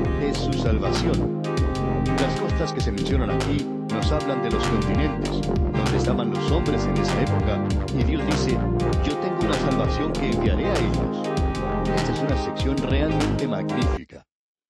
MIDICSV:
0, 0, Header, 1, 5, 480
1, 0, Start_track
1, 0, Tempo, 612245
1, 1240, Time_signature, 4, 2, 24, 8
1, 10953, End_track
2, 0, Start_track
2, 0, Title_t, "Horn section"
2, 0, Program_c, 0, 61
2, 38, Note_on_c, 0, 56, 90
2, 38, Note_on_c, 0, 60, 84
2, 38, Note_on_c, 0, 63, 85
2, 38, Note_on_c, 0, 67, 99
2, 197, Note_off_c, 0, 56, 0
2, 197, Note_off_c, 0, 63, 0
2, 197, Note_off_c, 0, 67, 0
2, 198, Note_off_c, 0, 60, 0
2, 656, Note_on_c, 0, 67, 92
2, 657, Note_on_c, 0, 56, 82
2, 657, Note_on_c, 0, 60, 77
2, 657, Note_on_c, 0, 63, 76
2, 733, Note_off_c, 0, 63, 0
2, 733, Note_off_c, 0, 67, 0
2, 734, Note_off_c, 0, 56, 0
2, 734, Note_off_c, 0, 60, 0
2, 1137, Note_on_c, 0, 56, 78
2, 1137, Note_on_c, 0, 63, 70
2, 1138, Note_on_c, 0, 60, 70
2, 1138, Note_on_c, 0, 67, 86
2, 1584, Note_off_c, 0, 56, 0
2, 1584, Note_off_c, 0, 60, 0
2, 1584, Note_off_c, 0, 63, 0
2, 1584, Note_off_c, 0, 67, 0
2, 1616, Note_on_c, 0, 60, 80
2, 1617, Note_on_c, 0, 56, 85
2, 1617, Note_on_c, 0, 63, 77
2, 1617, Note_on_c, 0, 67, 93
2, 1934, Note_off_c, 0, 56, 0
2, 1934, Note_off_c, 0, 60, 0
2, 1934, Note_off_c, 0, 67, 0
2, 1935, Note_off_c, 0, 63, 0
2, 1958, Note_on_c, 0, 56, 91
2, 1958, Note_on_c, 0, 60, 84
2, 1959, Note_on_c, 0, 63, 83
2, 1959, Note_on_c, 0, 67, 100
2, 2117, Note_off_c, 0, 60, 0
2, 2118, Note_off_c, 0, 56, 0
2, 2118, Note_off_c, 0, 63, 0
2, 2118, Note_off_c, 0, 67, 0
2, 2576, Note_on_c, 0, 67, 91
2, 2577, Note_on_c, 0, 56, 84
2, 2577, Note_on_c, 0, 63, 78
2, 2578, Note_on_c, 0, 60, 77
2, 2653, Note_off_c, 0, 67, 0
2, 2654, Note_off_c, 0, 56, 0
2, 2654, Note_off_c, 0, 60, 0
2, 2654, Note_off_c, 0, 63, 0
2, 3060, Note_on_c, 0, 62, 72
2, 3061, Note_on_c, 0, 65, 70
2, 3061, Note_on_c, 0, 67, 85
2, 3062, Note_on_c, 0, 58, 79
2, 3506, Note_off_c, 0, 62, 0
2, 3506, Note_off_c, 0, 65, 0
2, 3506, Note_off_c, 0, 67, 0
2, 3507, Note_off_c, 0, 58, 0
2, 3540, Note_on_c, 0, 58, 85
2, 3540, Note_on_c, 0, 62, 77
2, 3540, Note_on_c, 0, 65, 77
2, 3540, Note_on_c, 0, 67, 93
2, 3856, Note_off_c, 0, 58, 0
2, 3856, Note_off_c, 0, 62, 0
2, 3856, Note_off_c, 0, 65, 0
2, 3856, Note_off_c, 0, 67, 0
2, 3880, Note_on_c, 0, 65, 85
2, 3881, Note_on_c, 0, 58, 93
2, 3881, Note_on_c, 0, 67, 103
2, 3882, Note_on_c, 0, 62, 85
2, 4039, Note_off_c, 0, 58, 0
2, 4039, Note_off_c, 0, 62, 0
2, 4039, Note_off_c, 0, 65, 0
2, 4039, Note_off_c, 0, 67, 0
2, 4499, Note_on_c, 0, 67, 94
2, 4500, Note_on_c, 0, 62, 78
2, 4501, Note_on_c, 0, 58, 83
2, 4501, Note_on_c, 0, 65, 79
2, 4574, Note_off_c, 0, 67, 0
2, 4575, Note_off_c, 0, 62, 0
2, 4575, Note_off_c, 0, 65, 0
2, 4576, Note_off_c, 0, 58, 0
2, 4981, Note_on_c, 0, 62, 69
2, 4981, Note_on_c, 0, 65, 70
2, 4981, Note_on_c, 0, 67, 84
2, 4983, Note_on_c, 0, 58, 77
2, 5426, Note_off_c, 0, 62, 0
2, 5426, Note_off_c, 0, 65, 0
2, 5426, Note_off_c, 0, 67, 0
2, 5427, Note_off_c, 0, 58, 0
2, 5459, Note_on_c, 0, 58, 84
2, 5459, Note_on_c, 0, 62, 79
2, 5459, Note_on_c, 0, 65, 78
2, 5460, Note_on_c, 0, 67, 92
2, 5776, Note_off_c, 0, 58, 0
2, 5776, Note_off_c, 0, 62, 0
2, 5776, Note_off_c, 0, 65, 0
2, 5776, Note_off_c, 0, 67, 0
2, 5802, Note_on_c, 0, 65, 83
2, 5803, Note_on_c, 0, 58, 92
2, 5803, Note_on_c, 0, 62, 83
2, 5803, Note_on_c, 0, 67, 101
2, 5959, Note_off_c, 0, 65, 0
2, 5960, Note_off_c, 0, 58, 0
2, 5960, Note_off_c, 0, 62, 0
2, 5960, Note_off_c, 0, 67, 0
2, 6418, Note_on_c, 0, 58, 83
2, 6418, Note_on_c, 0, 62, 75
2, 6418, Note_on_c, 0, 65, 77
2, 6418, Note_on_c, 0, 67, 92
2, 6494, Note_off_c, 0, 58, 0
2, 6494, Note_off_c, 0, 62, 0
2, 6494, Note_off_c, 0, 65, 0
2, 6494, Note_off_c, 0, 67, 0
2, 6899, Note_on_c, 0, 67, 84
2, 6900, Note_on_c, 0, 56, 76
2, 6900, Note_on_c, 0, 63, 70
2, 6901, Note_on_c, 0, 60, 69
2, 7345, Note_off_c, 0, 67, 0
2, 7346, Note_off_c, 0, 56, 0
2, 7346, Note_off_c, 0, 60, 0
2, 7346, Note_off_c, 0, 63, 0
2, 7381, Note_on_c, 0, 67, 94
2, 7383, Note_on_c, 0, 56, 86
2, 7383, Note_on_c, 0, 60, 76
2, 7383, Note_on_c, 0, 63, 77
2, 7697, Note_off_c, 0, 60, 0
2, 7697, Note_off_c, 0, 67, 0
2, 7698, Note_off_c, 0, 56, 0
2, 7698, Note_off_c, 0, 63, 0
2, 7724, Note_on_c, 0, 60, 83
2, 7724, Note_on_c, 0, 63, 85
2, 7725, Note_on_c, 0, 56, 90
2, 7725, Note_on_c, 0, 67, 103
2, 7880, Note_off_c, 0, 60, 0
2, 7880, Note_off_c, 0, 63, 0
2, 7881, Note_off_c, 0, 56, 0
2, 7881, Note_off_c, 0, 67, 0
2, 8338, Note_on_c, 0, 63, 77
2, 8339, Note_on_c, 0, 56, 84
2, 8339, Note_on_c, 0, 60, 79
2, 8339, Note_on_c, 0, 67, 94
2, 8414, Note_off_c, 0, 56, 0
2, 8414, Note_off_c, 0, 63, 0
2, 8415, Note_off_c, 0, 60, 0
2, 8415, Note_off_c, 0, 67, 0
2, 8820, Note_on_c, 0, 67, 86
2, 8821, Note_on_c, 0, 60, 71
2, 8822, Note_on_c, 0, 56, 76
2, 8822, Note_on_c, 0, 63, 72
2, 9266, Note_off_c, 0, 60, 0
2, 9266, Note_off_c, 0, 67, 0
2, 9267, Note_off_c, 0, 56, 0
2, 9267, Note_off_c, 0, 63, 0
2, 9299, Note_on_c, 0, 56, 88
2, 9299, Note_on_c, 0, 60, 79
2, 9299, Note_on_c, 0, 63, 79
2, 9299, Note_on_c, 0, 67, 97
2, 9616, Note_off_c, 0, 56, 0
2, 9616, Note_off_c, 0, 60, 0
2, 9616, Note_off_c, 0, 63, 0
2, 9616, Note_off_c, 0, 67, 0
2, 9640, Note_on_c, 0, 63, 84
2, 9641, Note_on_c, 0, 60, 83
2, 9641, Note_on_c, 0, 67, 101
2, 9642, Note_on_c, 0, 56, 92
2, 9799, Note_off_c, 0, 56, 0
2, 9799, Note_off_c, 0, 60, 0
2, 9799, Note_off_c, 0, 63, 0
2, 9799, Note_off_c, 0, 67, 0
2, 10259, Note_on_c, 0, 63, 78
2, 10259, Note_on_c, 0, 67, 95
2, 10260, Note_on_c, 0, 56, 87
2, 10260, Note_on_c, 0, 60, 78
2, 10334, Note_off_c, 0, 63, 0
2, 10335, Note_off_c, 0, 56, 0
2, 10335, Note_off_c, 0, 60, 0
2, 10335, Note_off_c, 0, 67, 0
2, 10737, Note_on_c, 0, 65, 72
2, 10738, Note_on_c, 0, 58, 78
2, 10738, Note_on_c, 0, 62, 72
2, 10739, Note_on_c, 0, 67, 88
2, 10953, Note_off_c, 0, 58, 0
2, 10953, Note_off_c, 0, 62, 0
2, 10953, Note_off_c, 0, 65, 0
2, 10953, Note_off_c, 0, 67, 0
2, 10953, End_track
3, 0, Start_track
3, 0, Title_t, "Analog synth pad"
3, 0, Program_c, 1, 89
3, 0, Note_on_c, 1, 51, 76
3, 0, Note_on_c, 1, 56, 72
3, 0, Note_on_c, 1, 60, 72
3, 0, Note_on_c, 1, 65, 85
3, 1218, Note_off_c, 1, 65, 0
3, 1238, Note_on_c, 1, 67, 86
3, 3126, Note_off_c, 1, 51, 0
3, 3127, Note_off_c, 1, 56, 0
3, 3127, Note_off_c, 1, 60, 0
3, 3140, Note_off_c, 1, 67, 0
3, 3162, Note_on_c, 1, 50, 80
3, 3162, Note_on_c, 1, 55, 72
3, 3162, Note_on_c, 1, 58, 71
3, 3162, Note_on_c, 1, 65, 84
3, 6969, Note_off_c, 1, 50, 0
3, 6969, Note_off_c, 1, 58, 0
3, 6970, Note_off_c, 1, 55, 0
3, 6999, Note_on_c, 1, 56, 72
3, 7001, Note_on_c, 1, 51, 77
3, 7001, Note_on_c, 1, 60, 73
3, 8889, Note_off_c, 1, 65, 0
3, 8917, Note_on_c, 1, 63, 87
3, 10808, Note_off_c, 1, 56, 0
3, 10809, Note_off_c, 1, 51, 0
3, 10809, Note_off_c, 1, 60, 0
3, 10819, Note_off_c, 1, 63, 0
3, 10835, Note_on_c, 1, 55, 72
3, 10836, Note_on_c, 1, 50, 77
3, 10837, Note_on_c, 1, 65, 87
3, 10838, Note_on_c, 1, 58, 74
3, 10953, Note_off_c, 1, 50, 0
3, 10953, Note_off_c, 1, 55, 0
3, 10953, Note_off_c, 1, 58, 0
3, 10953, Note_off_c, 1, 65, 0
3, 10953, End_track
4, 0, Start_track
4, 0, Title_t, "Wobble bass"
4, 0, Program_c, 2, 39
4, 0, Note_on_c, 2, 27, 95
4, 155, Note_off_c, 2, 27, 0
4, 175, Note_on_c, 2, 29, 91
4, 394, Note_off_c, 2, 29, 0
4, 417, Note_on_c, 2, 27, 90
4, 636, Note_off_c, 2, 27, 0
4, 656, Note_on_c, 2, 34, 94
4, 982, Note_off_c, 2, 34, 0
4, 1237, Note_on_c, 2, 29, 99
4, 1354, Note_off_c, 2, 29, 0
4, 1376, Note_on_c, 2, 29, 94
4, 1698, Note_off_c, 2, 29, 0
4, 1698, Note_on_c, 2, 28, 94
4, 1835, Note_off_c, 2, 28, 0
4, 2338, Note_on_c, 2, 27, 89
4, 2556, Note_off_c, 2, 27, 0
4, 2579, Note_on_c, 2, 32, 91
4, 2796, Note_off_c, 2, 32, 0
4, 3158, Note_on_c, 2, 31, 95
4, 3275, Note_off_c, 2, 31, 0
4, 3538, Note_on_c, 2, 34, 93
4, 3623, Note_off_c, 2, 34, 0
4, 3642, Note_on_c, 2, 29, 96
4, 3997, Note_off_c, 2, 29, 0
4, 4019, Note_on_c, 2, 31, 92
4, 4237, Note_off_c, 2, 31, 0
4, 4260, Note_on_c, 2, 29, 90
4, 4477, Note_off_c, 2, 29, 0
4, 4503, Note_on_c, 2, 36, 93
4, 4825, Note_off_c, 2, 36, 0
4, 5079, Note_on_c, 2, 31, 94
4, 5196, Note_off_c, 2, 31, 0
4, 5220, Note_on_c, 2, 31, 97
4, 5542, Note_off_c, 2, 31, 0
4, 5542, Note_on_c, 2, 30, 97
4, 5677, Note_off_c, 2, 30, 0
4, 5702, Note_on_c, 2, 43, 93
4, 6158, Note_off_c, 2, 43, 0
4, 6180, Note_on_c, 2, 36, 94
4, 6637, Note_off_c, 2, 36, 0
4, 6664, Note_on_c, 2, 34, 92
4, 6879, Note_off_c, 2, 34, 0
4, 6904, Note_on_c, 2, 34, 94
4, 6986, Note_off_c, 2, 34, 0
4, 7000, Note_on_c, 2, 29, 98
4, 7116, Note_off_c, 2, 29, 0
4, 7381, Note_on_c, 2, 32, 92
4, 7465, Note_off_c, 2, 32, 0
4, 7483, Note_on_c, 2, 27, 97
4, 7837, Note_off_c, 2, 27, 0
4, 7859, Note_on_c, 2, 29, 95
4, 8076, Note_off_c, 2, 29, 0
4, 8100, Note_on_c, 2, 27, 92
4, 8317, Note_off_c, 2, 27, 0
4, 8339, Note_on_c, 2, 34, 94
4, 8664, Note_off_c, 2, 34, 0
4, 8920, Note_on_c, 2, 29, 96
4, 9036, Note_off_c, 2, 29, 0
4, 9060, Note_on_c, 2, 29, 96
4, 9382, Note_off_c, 2, 29, 0
4, 9382, Note_on_c, 2, 28, 96
4, 9517, Note_off_c, 2, 28, 0
4, 10018, Note_on_c, 2, 27, 91
4, 10236, Note_off_c, 2, 27, 0
4, 10256, Note_on_c, 2, 32, 97
4, 10475, Note_off_c, 2, 32, 0
4, 10837, Note_on_c, 2, 31, 98
4, 10953, Note_off_c, 2, 31, 0
4, 10953, End_track
5, 0, Start_track
5, 0, Title_t, "Drums"
5, 38, Note_on_c, 9, 36, 58
5, 117, Note_off_c, 9, 36, 0
5, 272, Note_on_c, 9, 42, 77
5, 350, Note_off_c, 9, 42, 0
5, 411, Note_on_c, 9, 42, 53
5, 490, Note_off_c, 9, 42, 0
5, 518, Note_on_c, 9, 36, 98
5, 596, Note_off_c, 9, 36, 0
5, 752, Note_on_c, 9, 39, 117
5, 752, Note_on_c, 9, 42, 81
5, 830, Note_off_c, 9, 39, 0
5, 830, Note_off_c, 9, 42, 0
5, 892, Note_on_c, 9, 42, 51
5, 970, Note_off_c, 9, 42, 0
5, 1132, Note_on_c, 9, 42, 37
5, 1210, Note_off_c, 9, 42, 0
5, 1233, Note_on_c, 9, 42, 80
5, 1237, Note_on_c, 9, 36, 119
5, 1312, Note_off_c, 9, 42, 0
5, 1316, Note_off_c, 9, 36, 0
5, 1374, Note_on_c, 9, 42, 53
5, 1452, Note_off_c, 9, 42, 0
5, 1613, Note_on_c, 9, 42, 37
5, 1691, Note_off_c, 9, 42, 0
5, 1714, Note_on_c, 9, 39, 118
5, 1714, Note_on_c, 9, 42, 79
5, 1792, Note_off_c, 9, 39, 0
5, 1792, Note_off_c, 9, 42, 0
5, 1853, Note_on_c, 9, 42, 53
5, 1932, Note_off_c, 9, 42, 0
5, 1957, Note_on_c, 9, 36, 62
5, 2035, Note_off_c, 9, 36, 0
5, 2195, Note_on_c, 9, 42, 80
5, 2197, Note_on_c, 9, 36, 62
5, 2273, Note_off_c, 9, 42, 0
5, 2275, Note_off_c, 9, 36, 0
5, 2334, Note_on_c, 9, 42, 51
5, 2356, Note_off_c, 9, 42, 0
5, 2356, Note_on_c, 9, 42, 42
5, 2404, Note_off_c, 9, 42, 0
5, 2404, Note_on_c, 9, 42, 34
5, 2437, Note_on_c, 9, 36, 101
5, 2482, Note_off_c, 9, 42, 0
5, 2515, Note_off_c, 9, 36, 0
5, 2676, Note_on_c, 9, 39, 120
5, 2676, Note_on_c, 9, 42, 83
5, 2754, Note_off_c, 9, 39, 0
5, 2754, Note_off_c, 9, 42, 0
5, 2814, Note_on_c, 9, 42, 53
5, 2892, Note_off_c, 9, 42, 0
5, 3055, Note_on_c, 9, 42, 37
5, 3133, Note_off_c, 9, 42, 0
5, 3156, Note_on_c, 9, 42, 80
5, 3158, Note_on_c, 9, 36, 118
5, 3234, Note_off_c, 9, 42, 0
5, 3236, Note_off_c, 9, 36, 0
5, 3296, Note_on_c, 9, 42, 51
5, 3375, Note_off_c, 9, 42, 0
5, 3535, Note_on_c, 9, 42, 36
5, 3613, Note_off_c, 9, 42, 0
5, 3639, Note_on_c, 9, 39, 119
5, 3639, Note_on_c, 9, 42, 79
5, 3717, Note_off_c, 9, 39, 0
5, 3717, Note_off_c, 9, 42, 0
5, 3777, Note_on_c, 9, 42, 53
5, 3856, Note_off_c, 9, 42, 0
5, 3879, Note_on_c, 9, 36, 62
5, 3957, Note_off_c, 9, 36, 0
5, 4118, Note_on_c, 9, 42, 79
5, 4196, Note_off_c, 9, 42, 0
5, 4258, Note_on_c, 9, 42, 52
5, 4336, Note_off_c, 9, 42, 0
5, 4360, Note_on_c, 9, 36, 104
5, 4438, Note_off_c, 9, 36, 0
5, 4599, Note_on_c, 9, 39, 121
5, 4599, Note_on_c, 9, 42, 80
5, 4678, Note_off_c, 9, 39, 0
5, 4678, Note_off_c, 9, 42, 0
5, 4739, Note_on_c, 9, 42, 52
5, 4817, Note_off_c, 9, 42, 0
5, 4978, Note_on_c, 9, 42, 35
5, 5057, Note_off_c, 9, 42, 0
5, 5080, Note_on_c, 9, 36, 115
5, 5080, Note_on_c, 9, 42, 74
5, 5158, Note_off_c, 9, 42, 0
5, 5159, Note_off_c, 9, 36, 0
5, 5220, Note_on_c, 9, 42, 50
5, 5299, Note_off_c, 9, 42, 0
5, 5457, Note_on_c, 9, 42, 34
5, 5535, Note_off_c, 9, 42, 0
5, 5560, Note_on_c, 9, 39, 116
5, 5560, Note_on_c, 9, 42, 75
5, 5638, Note_off_c, 9, 39, 0
5, 5638, Note_off_c, 9, 42, 0
5, 5697, Note_on_c, 9, 42, 49
5, 5775, Note_off_c, 9, 42, 0
5, 5800, Note_on_c, 9, 36, 59
5, 5879, Note_off_c, 9, 36, 0
5, 6040, Note_on_c, 9, 42, 73
5, 6041, Note_on_c, 9, 36, 61
5, 6118, Note_off_c, 9, 42, 0
5, 6119, Note_off_c, 9, 36, 0
5, 6178, Note_on_c, 9, 42, 51
5, 6257, Note_off_c, 9, 42, 0
5, 6281, Note_on_c, 9, 36, 103
5, 6359, Note_off_c, 9, 36, 0
5, 6519, Note_on_c, 9, 39, 120
5, 6519, Note_on_c, 9, 42, 76
5, 6598, Note_off_c, 9, 39, 0
5, 6598, Note_off_c, 9, 42, 0
5, 6656, Note_on_c, 9, 42, 50
5, 6734, Note_off_c, 9, 42, 0
5, 6896, Note_on_c, 9, 42, 35
5, 6974, Note_off_c, 9, 42, 0
5, 6999, Note_on_c, 9, 42, 73
5, 7001, Note_on_c, 9, 36, 117
5, 7077, Note_off_c, 9, 42, 0
5, 7079, Note_off_c, 9, 36, 0
5, 7137, Note_on_c, 9, 42, 48
5, 7215, Note_off_c, 9, 42, 0
5, 7378, Note_on_c, 9, 42, 34
5, 7456, Note_off_c, 9, 42, 0
5, 7476, Note_on_c, 9, 39, 113
5, 7476, Note_on_c, 9, 42, 72
5, 7555, Note_off_c, 9, 39, 0
5, 7555, Note_off_c, 9, 42, 0
5, 7615, Note_on_c, 9, 42, 48
5, 7694, Note_off_c, 9, 42, 0
5, 7720, Note_on_c, 9, 36, 59
5, 7799, Note_off_c, 9, 36, 0
5, 7956, Note_on_c, 9, 42, 70
5, 8034, Note_off_c, 9, 42, 0
5, 8093, Note_on_c, 9, 42, 50
5, 8171, Note_off_c, 9, 42, 0
5, 8200, Note_on_c, 9, 36, 97
5, 8278, Note_off_c, 9, 36, 0
5, 8436, Note_on_c, 9, 39, 117
5, 8436, Note_on_c, 9, 42, 75
5, 8514, Note_off_c, 9, 39, 0
5, 8514, Note_off_c, 9, 42, 0
5, 8576, Note_on_c, 9, 42, 49
5, 8654, Note_off_c, 9, 42, 0
5, 8814, Note_on_c, 9, 42, 34
5, 8893, Note_off_c, 9, 42, 0
5, 8915, Note_on_c, 9, 42, 73
5, 8919, Note_on_c, 9, 36, 108
5, 8993, Note_off_c, 9, 42, 0
5, 8997, Note_off_c, 9, 36, 0
5, 9054, Note_on_c, 9, 42, 48
5, 9132, Note_off_c, 9, 42, 0
5, 9294, Note_on_c, 9, 42, 34
5, 9372, Note_off_c, 9, 42, 0
5, 9395, Note_on_c, 9, 39, 109
5, 9395, Note_on_c, 9, 42, 70
5, 9474, Note_off_c, 9, 39, 0
5, 9474, Note_off_c, 9, 42, 0
5, 9534, Note_on_c, 9, 42, 47
5, 9613, Note_off_c, 9, 42, 0
5, 9638, Note_on_c, 9, 36, 55
5, 9717, Note_off_c, 9, 36, 0
5, 9876, Note_on_c, 9, 42, 72
5, 9878, Note_on_c, 9, 36, 58
5, 9955, Note_off_c, 9, 42, 0
5, 9956, Note_off_c, 9, 36, 0
5, 10016, Note_on_c, 9, 42, 47
5, 10095, Note_off_c, 9, 42, 0
5, 10117, Note_on_c, 9, 36, 97
5, 10196, Note_off_c, 9, 36, 0
5, 10358, Note_on_c, 9, 39, 115
5, 10358, Note_on_c, 9, 42, 75
5, 10436, Note_off_c, 9, 39, 0
5, 10436, Note_off_c, 9, 42, 0
5, 10496, Note_on_c, 9, 42, 49
5, 10575, Note_off_c, 9, 42, 0
5, 10735, Note_on_c, 9, 42, 34
5, 10814, Note_off_c, 9, 42, 0
5, 10834, Note_on_c, 9, 42, 75
5, 10837, Note_on_c, 9, 36, 108
5, 10912, Note_off_c, 9, 42, 0
5, 10916, Note_off_c, 9, 36, 0
5, 10953, End_track
0, 0, End_of_file